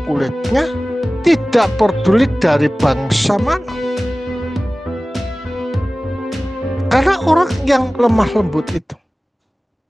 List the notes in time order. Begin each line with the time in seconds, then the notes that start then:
Already playing: B4
0.15 E2 B3 E4 G4 B4
0.44 E1, kick, snare
0.74 E1
0.89 B3 E4 G4 B4
1.03 A1 C4 E4 A4 C5, kick
1.33 A1 C5
1.47 C4 E4 A4 C5
1.62 A1, kick, snare
1.92 A1 C4 E4 A4 C5
2.06 A1
2.21 A1 B4, kick
2.50 A2 C4 E4 A4 C5
2.80 A1 A4, kick, snare
3.09 A1
3.24 C4 E4 A4 C5
3.39 E1 B3 E4 G4 B4, kick
3.68 E1 B4
3.83 B3 E4 G4 B4
3.97 E1, kick, snare
4.27 E1 B3 E4 G4 B4
4.42 E1
4.56 E1 D5, kick
4.86 E2 B3 E4 G4 B4 E5
5.15 E1 E5, kick, snare
5.44 E1 B4
5.59 B3 E4 G4 B4
5.74 F#1 C4 F#4 A4 C5, kick
6.03 F#1
6.18 C4 F#4 A4 C5
6.33 F#1, kick, snare
6.62 F#1 C4 F#4 A4 D5
6.77 F#1
6.91 F#1, kick
7.21 F#2 C4 F#4 A4 C5
7.50 F#1, kick, snare
7.80 F#1
7.94 C4 F#4 A4 C5
8.09 E1 B3 E4 G4 B4, kick
8.38 E1 A4
8.53 B3 E4 G4 B4
8.68 E1, kick, snare